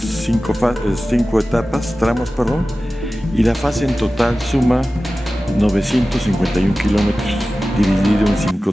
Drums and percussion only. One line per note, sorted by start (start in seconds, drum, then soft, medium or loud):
0.02 closed hi-hat medium
0.12 closed hi-hat medium
0.33 closed hi-hat medium
0.33 low conga medium
0.45 cross-stick soft
0.45 closed hi-hat soft
0.55 closed hi-hat medium
0.76 cross-stick medium
0.76 closed hi-hat medium
0.88 low conga medium
0.98 closed hi-hat medium
1.19 closed hi-hat medium
1.40 closed hi-hat medium
1.53 high conga medium
1.74 closed hi-hat medium
1.83 closed hi-hat medium
2.04 closed hi-hat medium
2.04 low conga medium
2.17 cross-stick medium
2.17 closed hi-hat soft
2.26 closed hi-hat medium
2.47 cross-stick medium
2.47 closed hi-hat soft
2.47 high conga medium
2.60 low conga medium
2.69 closed hi-hat medium
2.90 closed hi-hat medium
3.12 closed hi-hat medium
3.24 high conga medium
3.45 closed hi-hat medium
3.55 snare soft
3.55 closed hi-hat medium
3.76 closed hi-hat soft
3.76 low conga medium
3.88 snare soft
3.88 closed hi-hat soft
3.98 closed hi-hat medium
4.19 snare medium
4.19 closed hi-hat medium
4.30 low conga medium
4.41 snare medium
4.41 closed hi-hat medium
4.62 closed hi-hat soft
4.83 closed hi-hat medium
4.96 high conga medium
5.05 snare medium
5.05 open hi-hat medium
5.17 closed hi-hat medium
5.26 snare medium
5.26 closed hi-hat medium
5.47 closed hi-hat soft
5.47 low conga medium
5.60 closed hi-hat soft
5.69 closed hi-hat medium
5.90 snare medium
5.90 closed hi-hat soft
6.02 low conga medium
6.12 snare medium
6.12 closed hi-hat medium
6.33 closed hi-hat soft
6.45 snare medium
6.55 closed hi-hat medium
6.67 high conga medium
6.76 snare medium
6.76 open hi-hat medium
6.88 closed hi-hat medium
6.98 snare medium
6.98 closed hi-hat medium
7.18 snare medium
7.18 closed hi-hat medium
7.18 low conga medium
7.31 closed hi-hat soft
7.41 snare medium
7.41 closed hi-hat medium
7.62 snare medium
7.62 closed hi-hat medium
7.74 low conga medium
7.83 snare medium
7.83 closed hi-hat medium
8.05 snare medium
8.05 closed hi-hat medium
8.26 snare medium
8.26 closed hi-hat medium
8.38 high conga medium
8.48 snare medium
8.48 open hi-hat loud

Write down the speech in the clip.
cinco, cinco etapas, tramos, perdón, y la fase en total suma 951 kilómetros, dividido en cinco